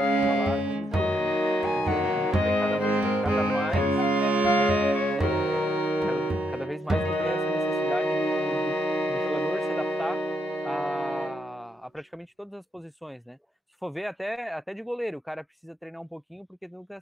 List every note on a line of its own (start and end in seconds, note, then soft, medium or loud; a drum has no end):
0.00 0.66 C#3 medium
0.00 0.70 C#3 medium
0.00 0.72 G#3 medium
0.00 0.89 G#3 medium
0.00 0.90 C#4 medium
0.00 0.72 C#4 medium
0.00 0.90 G#4 medium
0.00 0.46 F5 medium
0.23 frame drum soft
0.46 frame drum soft
0.91 2.29 D#3 medium
0.91 1.83 F#3 medium
0.91 1.83 A#3 medium
0.91 1.83 D#4 medium
0.91 1.66 D#5 loud
0.91 frame drum medium
1.63 1.89 G#5 loud
1.63 frame drum soft
1.85 2.35 F#3 medium
1.85 2.31 A#3 medium
1.85 2.34 A#3 medium
1.85 2.31 D#4 medium
1.85 2.33 F#5 medium
1.85 frame drum medium
2.30 3.70 G#2 medium
2.30 3.69 G#2 medium
2.30 3.67 G#3 medium
2.30 2.80 G#3 medium
2.30 3.68 C4 medium
2.30 2.78 C4 medium
2.30 3.69 D#4 medium
2.30 2.79 D#5 loud
2.30 frame drum medium
2.79 3.25 G#3 medium
2.79 3.25 C4 medium
2.79 3.02 C5 loud
3.03 3.25 A#4 loud
3.03 frame drum medium
3.26 3.72 G#3 medium
3.26 3.72 C4 medium
3.26 3.51 G#4 loud
3.26 frame drum medium
3.50 3.73 C5 loud
3.69 5.14 G#3 medium
3.69 5.16 G#3 medium
3.69 5.15 C#4 medium
3.69 5.15 F4 medium
3.69 5.16 F4 medium
3.69 frame drum medium
3.73 5.22 C#3 medium
3.73 5.16 C#3 medium
3.73 3.78 D#5 loud
3.77 3.96 C#5 loud
3.97 4.02 F#5 medium
4.01 4.20 F5 medium
4.20 4.26 D#5 loud
4.44 4.71 F5 loud
4.44 frame drum medium
4.69 4.93 D#5 loud
4.69 frame drum medium
4.94 5.19 C#5 loud
5.18 6.60 D#3 medium
5.18 6.56 D#3 medium
5.18 6.61 F#3 medium
5.18 6.61 D#4 medium
5.18 6.85 F#4 medium
5.18 6.28 A#4 loud
5.18 frame drum medium
6.02 frame drum medium
6.30 frame drum medium
6.89 11.27 D#3 medium
6.89 11.25 F#3 medium
6.89 11.26 D#4 medium
6.89 11.26 D#5 medium
6.89 frame drum medium
6.98 11.34 F#3 medium
7.05 11.41 D#4 medium
7.12 11.48 F#4 medium
7.19 7.26 A#4 medium
7.26 11.62 F#5 medium